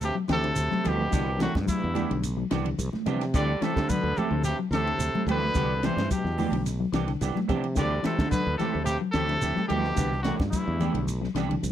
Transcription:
0.01 G2 G4, ride bell, shekere
0.05 C3
0.15 F#3
0.28 D2 A2 C3 E3 C4 G4, snare, ride bell, shekere
0.32 A4
0.43 D3, ride bell
0.56 D2, ride bell, shekere
0.71 F#3, muted fretless electric bass stroke, snare, high conga
0.84 D2 G2 B2 E3 G3 A3 C4 G4, snare, ride bell, high conga, low conga, shekere
1.11 C2 D3 E3 B3 D4 G4, kick, snare, ride bell, shekere
1.38 F#2 A2 E3 B3 D4 F#4 G4, snare, ride bell, high conga, shekere
1.55 G2, kick, snare, high conga
1.66 E2 G2 F#3 E4, kick, ride bell, high conga, shekere
1.84 E2
1.94 E3 B3 D4 G4, ride bell, high conga, low conga, shekere
2.10 B1 D3, ride bell
2.23 ride bell, shekere
2.37 F#3
2.51 C2 E3 B3 D4 G4, snare, ride bell, shekere
2.64 D3, ride bell, low conga
2.79 C2, ride bell, shekere
2.93 muted clean electric guitar stroke, snare, high conga
3.06 C3 E3 G3 B3 D4 G4, ride bell, low conga, shekere
3.21 snare, ride bell
3.34 D2 D3 E3 G3 A3 C4 G4 D5, kick, ride bell, shekere
3.61 A2 C3 E3 A3 C4 G4 A4, muted fretless electric bass stroke, snare, ride bell, high conga, shekere
3.76 D3, kick, snare, high conga
3.89 B2 D3 F#3 B4, kick, ride bell, high conga, shekere
4.03 D2
4.17 A2 C3 A3 C4 G4 A4, muted fretless electric bass stroke, muted clean electric guitar stroke, ride bell, high conga, low conga, shekere
4.31 D2 D3
4.44 G2 C3 G4, ride bell, shekere
4.59 F#3
4.71 D2 A2 E3 A3 C4 G4 A4, snare, ride bell, shekere
4.75 C3
4.87 D3, ride bell
4.98 D2, ride bell, shekere
5.14 F#3, muted fretless electric bass stroke, high conga
5.27 D2 B2 E3 G3 A3 C4 G4, ride bell, high conga, low conga, shekere
5.31 D3 B4
5.55 C2 D3 E3 B3 D4 G4, kick, ride bell, shekere
5.82 C3 E3 B3 D4 G4 C5, snare, ride bell, high conga, shekere
5.96 G2, snare, high conga
6.11 G2 F#3 G4, kick, ride bell, shekere
6.15 B2
6.24 E2, snare
6.38 E3 B3 D4 G4, open hi-hat, high conga, low conga, shekere
6.52 B1 D3, ride bell
6.66 snare, ride bell, shekere
6.80 F#3
6.92 C2 E3 B3 D4 G4, snare, ride bell, shekere
7.07 D3, snare, ride bell
7.21 C2 E3 B3 D4 G4, snare, ride bell, shekere
7.35 F#3, snare, high conga
7.48 C3 E3 B3 D4 G4, muted clean electric guitar stroke, kick, ride bell, low conga, shekere
7.64 ride bell
7.75 D2 D3 E3 G3 A3 C4 G4 D5, kick, snare, ride bell, shekere
8.03 A2 C3 E3 A3 C4 A4, muted fretless electric bass stroke, snare, ride bell, high conga, shekere
8.19 D3, kick, snare, high conga
8.30 B2 D3 F#3 B4, kick, ride bell, shekere
8.47 D2
8.58 A2 C3 E3 A3 C4 G4 A4, snare, ride bell, high conga, low conga, shekere
8.74 D2 D3
8.84 C3 G4, ride bell, shekere
8.89 G2
9.01 F#3
9.12 D2 A2 C3 E3 A3 C4 A4, snare, ride bell, shekere
9.16 G4
9.28 D3, snare, ride bell, low conga
9.42 D2 E3 A3 C4 G4, snare, ride bell, shekere
9.55 F#3, muted fretless electric bass stroke, snare, high conga
9.67 D2 G2 B2 E3 G3 A3 C4 G4, ride bell, high conga, low conga, shekere
9.84 snare
9.96 C2 D3 E3 B3 G4, muted clean electric guitar stroke, kick, snare, ride bell, shekere
10.12 snare
10.23 F#2 A2 E3 B3 D4 F#4 G4, snare, ride bell, high conga, shekere
10.40 G2, kick, snare, high conga
10.50 E2 G2 F#3 E4, kick, ride bell, high conga, shekere
10.68 E2
10.79 E3 B3 D4 G4, ride bell, high conga, low conga, shekere
10.93 B1 D3, ride bell
11.08 ride bell, shekere
11.21 F#3, snare
11.35 C2 E3 B3 D4 G4, snare, ride bell, shekere
11.49 D3, ride bell, low conga
11.63 C2, ride bell, shekere

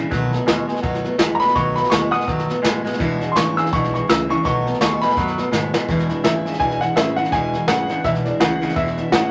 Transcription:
Already playing: E2 D4 E4
0.00 E3 G#3
0.10 B1 B2 D#3 F#3 A3 B3 F#4, kick, snare
0.32 A3 B3 F#4, snare
0.46 D#2 B2 D#3 G#3 A3 B3 F#4, snare, hi-hat pedal
0.68 B2 G#3 A3 B3 F#4, snare
0.76 snare
0.83 F#2 B2 D#3 F#3 A3 B3 F#4, kick, snare
0.94 snare
1.04 A3 B3 F#4, snare
1.19 E2 B2 D#3 G#3 B3, snare, hi-hat pedal
1.23 F#4
1.35 A#5
1.40 B2 G#3 B3 F#4 B5, snare
1.44 A3, snare
1.55 B1 B2 D#3 F#3 A3 B3 F#4 C#6, kick, snare
1.76 A3 B3 F#4 B5, snare
1.84 snare
1.90 D#2 B2 D#3 G#3 A3 C#6, snare, hi-hat pedal
1.94 B3 F#4
2.11 B2 G#3 B3 F#4 F#5 D#6, snare
2.16 A3
2.21 snare
2.27 F#2 B2 D#3 F#3 A3 B3 F#4, kick, snare
2.39 snare
2.48 A3 B3 F#4, snare
2.62 G#2 B2 D#3 G#3 A3, snare, hi-hat pedal
2.66 F#4
2.84 B2 G#3 A3 B3 F#4, snare
2.93 snare
2.99 E1 E2 B2 E3 G#3 D4 E4, kick, snare
3.20 E3 G#3 D4 E4, snare
3.32 E3 C6
3.36 G#1 E2 C#3 G#3 D4 E4 C#6, snare, hi-hat pedal
3.56 E2 C#3 E3 G#3 D4 E4 E6, snare
3.65 snare
3.71 B1 E2 B2 E3 G#3 D4 E4 C#6, kick, snare
3.84 snare
3.93 E3 G#3 D4 E4 C#6, snare
4.08 C#2 E2 C#3 E3 G#3 D4 E4 E6, snare, hi-hat pedal
4.29 E2 C#3 E3 G#3 D4 E4 C#6, snare
4.43 B1 B2 D#3 F#3 A3 B3 F#4 C#6, kick, snare
4.65 A3 B3 F#4, snare
4.74 snare
4.80 D#2 B2 D#3 G#3 A3 B3 F#4 C#6, snare, hi-hat pedal
5.01 B2 G#3 A3 B3 F#4 B5, snare
5.10 snare
5.16 F#2 B2 D#3 F#3 A3 B3 F#4, kick, snare
5.27 snare
5.38 A3 B3 F#4, snare
5.52 G#2 B2 D#3 G#3 A3 B3 F#4, snare, hi-hat pedal
5.73 B2 G#3 A3 B3 F#4, snare
5.89 E1 E2 B2 E3 G#3 D4 E4, kick, snare
5.99 snare
6.09 E3 G#3 D4 E4, snare
6.24 G#1 E2 C#3 E3 G#3 D4 E4 E5, snare, hi-hat pedal
6.45 E2 C#3 E3 G#3 D4 E4, snare
6.53 snare
6.60 B1 E2 B2 E3 G#3 D4 E4 G#5, kick, snare
6.71 snare
6.80 E3 G#3 D4 E4 F#5, snare
6.96 A1 E2 C#3 E3 G#3 D4 E4 E5, snare, hi-hat pedal
7.16 E2 C#3 E3 G#3 D4 E4 F#5, snare
7.25 snare
7.32 E1 E2 B2 E3 G#3 D4 E4 G#5, kick, snare
7.53 E3 G#3 D4 E4, snare
7.68 G#1 E2 C#3 E3 G#3 D4 F#5, snare, hi-hat pedal
7.72 E4
7.89 E2 C#3 E3 G#3 D4 E4, snare
8.04 B1 E2 B2 E3 G#3 D4 E4 E5, kick, snare
8.15 snare
8.25 E3 G#3 D4 E4 D5, snare
8.40 C#2 E2 C#3 E3 G#3 D4 E4 F#5, snare, hi-hat pedal
8.61 E2 C#3 G#3 D4 E4, snare
8.66 E3, snare
8.76 E1 E2 B2 E3 G#3 D4 E4 E5, kick, snare
8.88 snare
8.97 E3 G#3 D4 E4, snare
9.12 G#1 E2 C#3 E3 G#3 D4 E4 F#5, snare, hi-hat pedal

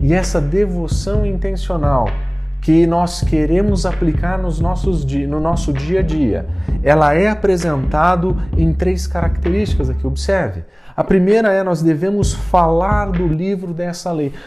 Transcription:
0.00 F#1
0.22 clap, closed hi-hat
0.45 closed hi-hat
0.57 closed hi-hat
0.68 closed hi-hat
0.91 G#1, kick, closed hi-hat
0.97 closed hi-hat
1.03 closed hi-hat
1.09 closed hi-hat
1.15 F#1, kick, closed hi-hat
1.38 closed hi-hat
1.61 closed hi-hat
1.84 F#1, kick, closed hi-hat
2.07 clap, closed hi-hat
2.30 closed hi-hat
2.42 closed hi-hat
2.53 closed hi-hat
2.76 closed hi-hat
2.82 closed hi-hat
2.88 C#2, closed hi-hat
2.94 closed hi-hat
2.99 closed hi-hat
3.05 F#1
3.22 F#1, kick, closed hi-hat
3.45 closed hi-hat
3.68 F#1, kick, closed hi-hat
3.92 clap, closed hi-hat
4.15 F#1, kick, closed hi-hat
4.38 closed hi-hat
4.61 F#1, kick, closed hi-hat
4.84 B1, kick, closed hi-hat
5.30 closed hi-hat
5.53 B1, kick, closed hi-hat
5.61 closed hi-hat
5.68 closed hi-hat
5.76 clap, closed hi-hat
5.99 B1, kick, closed hi-hat
6.11 cross-stick
6.22 closed hi-hat
6.45 F#2
6.57 B1
6.68 B1, kick, closed hi-hat
7.15 closed hi-hat
7.38 closed hi-hat
7.45 closed hi-hat
7.53 closed hi-hat
7.61 clap, closed hi-hat
7.84 B1, kick, closed hi-hat
8.07 closed hi-hat
8.30 B1, kick
8.53 C#2, kick, closed hi-hat
8.99 closed hi-hat
9.22 C#2, kick, closed hi-hat
9.30 closed hi-hat
9.38 closed hi-hat
9.45 clap, closed hi-hat
9.57 G#2
9.68 C#2, kick, closed hi-hat
9.80 cross-stick
9.91 closed hi-hat
10.38 closed hi-hat
10.84 closed hi-hat
11.07 cross-stick, closed hi-hat
11.30 clap, closed hi-hat
11.53 closed hi-hat
11.59 closed hi-hat
11.65 closed hi-hat
11.70 closed hi-hat
11.76 closed hi-hat
12.22 G#1, kick, closed hi-hat
12.68 closed hi-hat
12.91 G#1, kick, closed hi-hat
12.99 closed hi-hat
13.07 closed hi-hat
13.15 clap, closed hi-hat

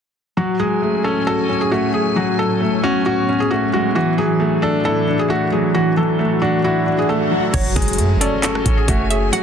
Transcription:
0.37 A2 F#3 C#4 F#4 G#5
0.59 G#3 G#4
0.82 A3
1.04 C#4 A4
1.27 F#4 A4
1.49 C#4
1.61 G#4
1.71 A3 F#4
1.94 G#4
2.16 F#3 B3 F#4
2.39 A4
2.61 A3
2.83 C#4 F#4
3.06 F#4
3.29 C#4
3.40 G#4
3.51 A3 F#4
3.73 G#3 F#4
3.95 E3 D4 F#4, swell
4.18 F#3 G#4
4.40 A3
4.62 D4 A4
4.85 E4 A4
5.08 D4
5.19 G#4
5.29 A3 F#4
5.52 F#3 G#4
5.74 E3 F#4
5.97 F#3 A4
6.19 A3
6.42 D4 F#4
6.64 E4 F#4
6.86 D4
6.98 G#4
7.09 A3 A4
7.31 F#3
7.53 F#1 F#3 F#4 C#5 G#5, kick, closed hi-hat, crash, impact
7.76 F#1 G#3 G#4, kick, closed hi-hat
7.82 closed hi-hat
7.88 closed hi-hat
7.93 closed hi-hat
7.98 F#2 A3, closed hi-hat
8.16 F#1
8.21 C#4 A4 D5, closed hi-hat
8.43 F#4 A4, clap, closed hi-hat
8.55 cross-stick
8.66 A1 C#4, kick, closed hi-hat
8.78 G#4
8.88 F#1 A3 F#4, kick, closed hi-hat
9.10 G#4 E5, closed hi-hat
9.32 F#3 F#4 B4 F#5, closed hi-hat

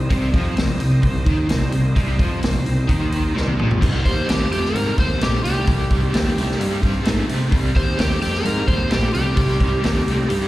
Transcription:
Already playing: C5
0.09 C2 C3 D#4 G4 C5 D#5, kick, open hi-hat
0.32 F2 F3, kick, open hi-hat
0.56 C2 C3, snare, open hi-hat
0.80 C2 C3, open hi-hat
1.02 C2 C3, kick, open hi-hat
1.26 D#2 D#3, kick, open hi-hat
1.49 C2 C3, snare, open hi-hat
1.72 C2 C3, open hi-hat
1.96 C2 C3, kick, open hi-hat
2.18 F2 F3, kick, open hi-hat
2.42 C2 C3, snare, open hi-hat
2.65 C2 C3, open hi-hat
2.87 D#2 D#3, kick, open hi-hat
3.12 open hi-hat
3.35 C2 C3, snare
3.48 A3, high tom
3.53 B3 C4
3.57 A#1 A#2 D4, mid tom
3.62 E4 F4
3.66 G4 A4
3.71 B4, floor tom
3.75 C5 D5
3.80 C2 C3 G3 A#3 D#4 G4 C5, kick, crash
4.05 D#2 C3 G3 C5, kick, open hi-hat
4.28 D#2 C3 A3 G4, snare, open hi-hat
4.50 F2 C3 A3 G4, open hi-hat
4.65 snare
4.74 G#2 C3 G3 A#4, open hi-hat
4.98 D#2 C3 G3 C5, kick, open hi-hat
5.21 A#1 C3 A3 G4, snare, open hi-hat
5.44 C2 C3 A3 G4, open hi-hat
5.67 C2 C3 G3, kick, open hi-hat
5.90 C2 C3 G3, kick, open hi-hat
6.13 D#2 C3 A3, snare, open hi-hat
6.35 C2 C3 A3, open hi-hat
6.51 snare
6.58 G2 C3 G3, open hi-hat
6.82 G2 C3 G3, kick, open hi-hat
7.04 G#2 C3 A3, snare, open hi-hat
7.27 C3 A3, open hi-hat
7.50 C2 C3 G3 D#4 G4 A#4 C5, kick, open hi-hat
7.74 D#2 C3 G3 C5, kick, open hi-hat
7.98 D#2 C3 A3 G4, snare, open hi-hat
8.22 F2 C3 A3 G4, open hi-hat
8.35 snare
8.44 G#2 C3 G3 A#4, open hi-hat
8.67 D#2 C3 G3 C5, kick, open hi-hat
8.90 A#1 C3 A3 G4, snare, open hi-hat
9.13 C2 C3 A3 G4, open hi-hat
9.36 C2 C3 G3, kick, open hi-hat
9.60 C2 C3 G3, kick, open hi-hat
9.83 D#2 C3 A3, snare, open hi-hat
10.06 C2 C3 A3, open hi-hat
10.29 G2 C3 G3, open hi-hat

